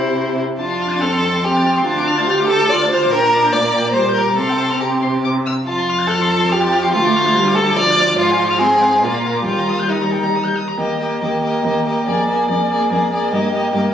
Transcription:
Already playing: cello C3, violin E4 C5, viola G4
0.59 cello F2, viola D4, violin F4 A5
0.70 violin C6
0.81 violin F6
0.90 violin A6
1.01 viola C4, violin A4 F6
1.13 violin C6
1.24 violin A5
1.34 violin C6
1.44 viola C4, violin G4 F6
1.56 violin A6
1.66 violin F6
1.76 violin C6
1.84 cello D2, viola D4, violin F4 A5
1.98 violin D6
2.07 violin F6
2.18 violin A6
2.28 viola G4, violin F6
2.40 violin D6
2.48 violin A4 A5
2.61 violin D6
2.69 viola F4, violin D5 F6
2.82 violin A6
2.90 violin C5 F6
3.03 violin D6
3.11 cello A#2, viola D4, violin A#4 G5
3.23 violin A#5
3.34 violin D6
3.44 violin G6
3.52 viola A#3, violin D5 D6
3.65 violin A#5
3.75 violin G5
3.86 violin A#5
3.92 viola G3, violin C5
3.98 violin D6
4.09 violin G6
4.14 violin A#4
4.18 violin D6
4.30 violin A#5
4.37 cello C3, viola C4, violin A4 F5
4.49 violin G5
4.60 violin C6
4.70 violin F6
4.80 violin G4 A#5
5.02 violin C6
5.25 violin D6
5.46 violin E6
5.66 cello F2, violin F4 A5
5.78 violin C6
5.89 violin F6
6.00 violin A6
6.07 viola F3, violin A4 F6
6.21 violin C6
6.30 violin A5
6.40 violin C6
6.51 violin G4 F6
6.61 violin A6
6.72 violin F6
6.83 violin C6
6.93 cello D2, viola A3, violin F4 A5
7.05 violin D6
7.16 violin F6
7.26 violin A6
7.36 viola G3, violin F6
7.48 violin D6
7.55 violin A4 A5
7.69 violin D6
7.77 viola F3, violin D5 F6
7.90 violin A6
8.00 violin F6
8.10 violin D6
8.19 cello G#2, violin F4 F5
8.31 violin G#5
8.39 violin C6
8.50 violin F6
8.59 viola C4, violin G#4 C6
8.70 violin G#5
8.82 violin F5
8.93 violin G#5
9.02 cello A#2, viola A#3, violin F4 D5
9.14 violin F5
9.26 violin A#5
9.36 violin D6
9.45 cello D#2, viola G3, violin F4 G5
9.58 violin A#5
9.69 violin D#6
9.80 violin G6
9.89 violin D#4 D#6
10.01 violin A#5
10.12 violin G5
10.23 violin A#5
10.35 violin D#6
10.45 violin G6
10.57 violin D#6
10.68 violin A#5
10.78 cello D#2, viola A#3, violin G4 D#5
10.99 viola A#3, violin G4 D#5
11.21 cello D#2, viola A#3, violin G4 D#5
11.43 viola A#3, violin G4 D#5
11.65 cello D#2, viola A#3, violin G4 D#5
11.86 viola A#3, violin G4 D#5
12.06 cello F2, viola A#3, violin G#4 D5
12.28 viola A#3, violin G#4 D5
12.49 cello F2, viola A#3, violin G#4 D5
12.70 viola A#3, violin G#4 D5
12.91 cello F2, viola A#3, violin G#4 D5
13.12 viola A#3, violin G#4 D5
13.32 cello G2, viola A#3, violin G4 D#5
13.53 viola A#3, violin G4 D#5
13.73 cello G2, viola A#3, violin G4 D#5

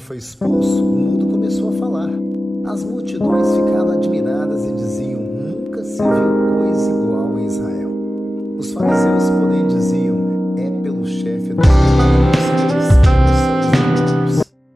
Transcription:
0.41 tine electric piano G3 C4
0.47 tine electric piano D4 E4
0.53 tine electric piano B4
3.20 tine electric piano G#3 C#4
3.26 tine electric piano D#4 F4
3.32 tine electric piano C5
5.99 tine electric piano G#3 C4
6.05 tine electric piano D#4 G4
6.11 tine electric piano A#4
8.80 tine electric piano F#3 B3
8.85 tine electric piano C#4 D#4
8.91 tine electric piano A#4
11.58 tine electric piano E3 B4
11.63 upright bass C2, tine electric piano C4 D4, kick, closed hi-hat, crash, shaker
11.70 tine electric piano G4
11.87 shaker
11.99 tenor saxophone B3, shaker
12.23 tenor saxophone C4
12.34 snare, closed hi-hat, shaker
12.57 shaker
12.69 tenor saxophone D4, shaker
12.90 upright bass B1, kick
13.03 upright bass C2, tenor saxophone C4, kick, closed hi-hat, shaker
13.27 shaker
13.37 shaker
13.62 shaker
13.68 tine electric piano C3 E3 B3
13.72 tenor saxophone B3, tine electric piano D4 G4, snare, closed hi-hat, shaker
13.96 shaker
14.07 shaker
14.37 tine electric piano D#3

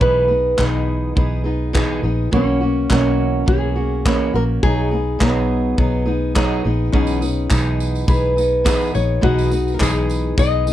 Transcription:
0.00 fingered electric bass B1, steel-string acoustic guitar B2 E3 B3 D#4 G#4, nylon-string guitar B4, kick
0.28 steel-string acoustic guitar B3 D#4 G#4
0.57 fingered electric bass B1, steel-string acoustic guitar B2 E3 B3 D#4 G#4, nylon-string guitar D#4, kick, clap
1.15 fingered electric bass B1, steel-string acoustic guitar E3 B3 D#4 G#4, kick
1.44 steel-string acoustic guitar B3 D#4 G#4
1.73 steel-string acoustic guitar B2 E3 B3 D#4 G#4, kick, clap
2.03 fingered electric bass A#1, steel-string acoustic guitar B3 D#4 G#4
2.31 fingered electric bass B1, steel-string acoustic guitar B2 E3 A#3 C#4 F#4, kick
2.36 nylon-string guitar C#4
2.61 steel-string acoustic guitar A#3 C#4 F#4
2.90 fingered electric bass B1, steel-string acoustic guitar B2 E3 A#3 C#4 F#4, nylon-string guitar C#4, kick, clap
3.46 fingered electric bass B1, steel-string acoustic guitar E3 A#3 C#4 F#4, nylon-string guitar G#4, kick
3.76 steel-string acoustic guitar A#3 C#4 F#4
4.05 steel-string acoustic guitar B2 E3 A#3 C#4 F#4, kick, clap
4.33 fingered electric bass A#1, steel-string acoustic guitar A#3 C#4 F#4, nylon-string guitar A#4
4.63 fingered electric bass B1, steel-string acoustic guitar B2 F#3 B3 D#4 G#4, nylon-string guitar G#4, kick
4.91 steel-string acoustic guitar B3 D#4 G#4
5.19 fingered electric bass B1, steel-string acoustic guitar B2 F#3 B3 D#4 G#4, nylon-string guitar B3, kick, clap
5.77 fingered electric bass B1, steel-string acoustic guitar F#3 B3 D#4 G#4, kick
6.06 steel-string acoustic guitar B3 D#4 G#4
6.35 steel-string acoustic guitar B2 F#3 B3 D#4 G#4, kick, clap
6.64 fingered electric bass A#1, steel-string acoustic guitar B3 D#4 G#4
6.92 fingered electric bass B1, steel-string acoustic guitar B2 E3 B3 D#4 G#4, nylon-string guitar C#4, kick
7.07 tambourine
7.21 steel-string acoustic guitar B3 D#4 G#4, tambourine
7.50 fingered electric bass B1, steel-string acoustic guitar B2 E3 B3 D#4 G#4, nylon-string guitar D#4, kick, clap, tambourine
7.80 tambourine
7.95 tambourine
8.07 fingered electric bass B1, steel-string acoustic guitar E3 B3 D#4 G#4, nylon-string guitar B4, kick, tambourine
8.36 steel-string acoustic guitar B3 D#4 G#4, tambourine
8.64 steel-string acoustic guitar B2 E3 B3 D#4 G#4, kick, clap, tambourine
8.81 tambourine
8.94 fingered electric bass A#1, steel-string acoustic guitar B3 D#4 G#4, nylon-string guitar C#5, tambourine
9.21 fingered electric bass B1, steel-string acoustic guitar B2 E3 B3 D#4 G#4, nylon-string guitar F#4, kick
9.39 tambourine
9.50 steel-string acoustic guitar D#4 G#4, tambourine
9.53 steel-string acoustic guitar B3, tambourine
9.68 tambourine
9.74 nylon-string guitar A#4
9.79 fingered electric bass B1, steel-string acoustic guitar B2 E3 B3 D#4 G#4, nylon-string guitar G#4, kick, clap, tambourine
10.09 tambourine
10.37 fingered electric bass B1, steel-string acoustic guitar E3 B3 D#4 G#4, nylon-string guitar D#5, kick, tambourine
10.67 steel-string acoustic guitar B3 D#4 G#4, tambourine

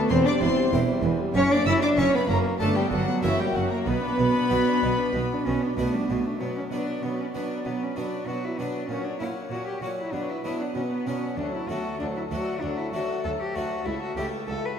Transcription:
Already playing: cello A3, viola section B3, violin section A4
0.10 double bass section E1, cello section E2, harpsichord E2, viola section E3, cello C4, violin section C5 C6
0.26 viola section G3, cello D4, violin section D5 D6
0.41 double bass section E1, cello section E2, harpsichord E2, viola section E3, cello C4, violin section C5 C6
0.59 viola section G3
0.72 double bass section E1, cello section E2, harpsichord E2 E4 G4, viola section E3
0.90 viola section G3
1.03 double bass section E1, cello section E2, harpsichord E2, viola section E3
1.21 viola section G3
1.34 double bass section F#1, cello section F#2, harpsichord F#2, cello C#4, viola section C#4, violin section C#5 C#6
1.51 viola section A#3, cello D4, violin section D5 D6
1.66 double bass section F#1, cello section F#2, harpsichord F#2, viola section C#4, cello E4, violin section E5 E6
1.82 viola section A#3, cello D4, violin section D5 D6
1.97 double bass section F#1, cello section F#2, harpsichord F#2 C#4 E4, cello C#4, viola section C#4, violin section C#5 C#6
2.14 viola section A#3, cello B3, violin section B4 B5
2.28 double bass section F#1, cello section F#2, harpsichord F#2, cello A#3, viola section C#4, violin section A#4 A#5
2.45 viola section A#3
2.60 double bass section G1, cello section G2, harpsichord G2 B3 D4, cello A3, viola section D4, violin section A4 A5
2.76 cello G3, viola section B3, violin section G4 G5
2.90 double bass section G1, cello section G2, harpsichord G2, cello F#3, viola section D4, violin section F#4 F#5
3.08 viola section B3
3.23 double bass section F#1, harpsichord F#2 A#3 C#4 F#4, cello section F#2, cello E3, viola section C#4, violin section E4 E5
3.38 cello G3, viola section A#3, violin section G4 G5
3.54 double bass section F#1, cello section F#2, harpsichord F#2, cello F#3, viola section C#4, violin section F#4 F#5
3.70 cello A#3, viola section A#3, violin section A#4 A#5
3.86 double bass section B1, cello section B2, harpsichord B2, cello B3, viola section B3, violin section B4 B5
4.03 viola section D4
4.18 double bass section B1, harpsichord B2, cello section B2, viola section B3
4.34 viola section D4
4.50 double bass section B1, cello section B2, harpsichord B2 B3 D4 F#4, viola section B3
4.66 viola section D4
4.82 double bass section B1, harpsichord B2, cello section B2, viola section B3
4.98 viola section D4
5.14 double bass section B1, cello section B2, harpsichord B2, viola section B3
5.30 viola section D4
5.45 double bass section B1, cello section B2, harpsichord B2, viola section B3, cello C#4
5.61 cello B3, viola section D4
5.77 double bass section B1, cello section B2, harpsichord B2 B3 D4 F#4, cello A3, viola section B3
5.92 cello G3, viola section D4
6.08 double bass section B1, cello section B2, harpsichord B2, cello A3, viola section B3
6.25 viola section D4
6.40 cello section B2, harpsichord B2, viola section F#3, cello B3, violin section B4 D5
6.57 cello C#4
6.71 harpsichord B2 B3 D4, cello section B2, viola section F#3, cello D4, violin section B4 D5
7.03 cello section B2, harpsichord B2, viola section F#3, cello B3, violin section B4 D5
7.20 cello C#4
7.33 cello section B2, harpsichord B2 B3 D4, viola section F#3, cello D4, violin section B4 D5
7.65 harpsichord B2, cello section B2, viola section F#3, cello B3, violin section B4 D5
7.83 cello C#4
7.96 cello section B2, harpsichord B2 B3 D4, viola section F#3, cello D4, violin section B4 D5
8.27 cello section B2, harpsichord B2, viola section F#3, cello F#4, violin section B4 D5
8.45 cello E4
8.58 cello section B2, harpsichord B2 B3 D4, viola section F#3, cello D4, violin section B4 D5
8.89 cello section A#2, harpsichord A#2, viola section F#3, cello C#4, violin section C#5 F#5
9.04 cello D4
9.19 cello section A#2, harpsichord A#2 C#4, viola section F#3, cello E4, violin section C#5 F#5
9.50 cello section A#2, harpsichord A#2, viola section F#3, cello F#4, violin section C#5 F#5
9.67 cello G4
9.82 cello section A#2, harpsichord A#2 C#4, viola section F#3, cello F#4, violin section C#5 F#5
10.00 cello E4
10.13 cello section B2, harpsichord B2, viola section F#3, cello D4, violin section B4 F#5
10.30 cello E4
10.44 harpsichord B2 B3 D4, cello section B2, viola section F#3, cello E4, violin section B4 F#5
10.61 cello D4
10.75 cello section B2, harpsichord B2, viola section F#3, cello C#4, violin section B4 F#5
10.92 cello B3
11.07 harpsichord B2 B3 D4, cello section B2, viola section F#3, cello C#4, violin section B4 F#5
11.37 cello section D2, harpsichord D2, viola section F#3, cello D4, violin section A4 F#5
11.54 cello E4
11.68 cello section D2, harpsichord D2 A3 D4, viola section F#3, cello F#4, violin section A4 F#5
11.99 cello section D2, harpsichord D2, viola section F#3, cello D4, violin section A4 F#5
12.17 cello E4
12.31 harpsichord D2 A3 D4, cello section D2, viola section F#3, cello F#4, violin section A4 F#5
12.60 harpsichord D2, cello section D2, viola section F#3, cello D4, violin section A4 F#5
12.77 cello E4
12.93 cello section D2, harpsichord D2 A3 D4, viola section F#3, cello F#4, violin section A4 F#5
13.24 harpsichord D2, cello section D2, viola section F#3, cello A4, violin section A4 F#5
13.41 cello G4
13.55 cello section D2, harpsichord D2 A3 D4, viola section F#3, cello F#4, violin section A4 F#5
13.86 cello section C#2, harpsichord C#2, viola section A3, cello E4, violin section A4 E5
14.02 cello F#4
14.16 cello section C#2, harpsichord C#2 A3 E4, viola section A3, cello G4, violin section A4 E5
14.47 cello section C#2, harpsichord C#2, viola section A3, cello A4, violin section A4 E5
14.65 cello B4

